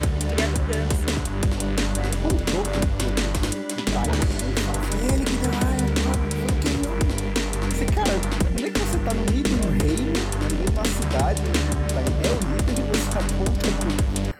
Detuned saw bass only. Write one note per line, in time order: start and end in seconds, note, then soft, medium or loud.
0.00 1.24 D2 loud
1.25 1.41 G1 loud
1.43 1.94 G1 loud
1.95 2.11 G1 medium
2.13 2.29 F1 loud
2.30 2.64 F1 loud
2.65 3.51 G1 loud
4.22 4.73 G1 loud
4.74 4.90 G1 loud
4.92 5.08 F1 loud
5.09 5.43 F1 loud
5.44 6.82 D2 loud
6.83 7.00 G1 loud
7.01 7.52 G1 loud
7.53 7.69 G1 loud
7.71 7.87 F1 loud
7.88 8.22 F1 loud
8.23 8.39 G1 loud
8.75 9.09 G1 loud
9.10 9.26 F1 loud
9.80 10.31 G1 loud
10.32 10.48 G1 loud
10.50 10.66 F1 loud
10.67 11.01 F1 loud
11.02 12.40 D2 loud
12.42 12.58 G1 loud
12.59 13.10 G1 loud
13.11 13.27 G1 loud
13.29 13.45 F1 loud
13.46 13.80 F1 loud
13.81 14.31 G1 loud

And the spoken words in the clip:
Ele queria vingança. Ele né? apontou pro, pro, pro, pro, pro Time, né? E fala, foi ele que deu a ordem, foi aquele homem. Você, cara, como é que você tá no meio de um reino, né, no meio de uma cidade onde o Time é o líder e você aponta pro,